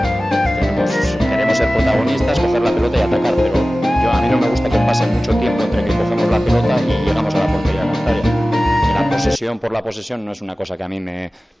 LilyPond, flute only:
\new Staff \with { instrumentName = "Flute" } { \time 4/4 \key bes \mixolydian \tempo 4 = 102 f''16 a''16 g''16 f''16 e''16 g'16 bes'16 d''16 e''2 | r2 r8 aes''4 f''8 | aes''8 r2. r8 | r2 r8 bes''4 g''8 | }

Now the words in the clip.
Tenemos, queremos ser protagonistas, coger la pelota y atacar, pero yo, a mí no me gusta que pase mucho tiempo entre que cogemos la pelota y llegamos a la portería contraria. La posesión por la posesión no es una cosa que a mí me,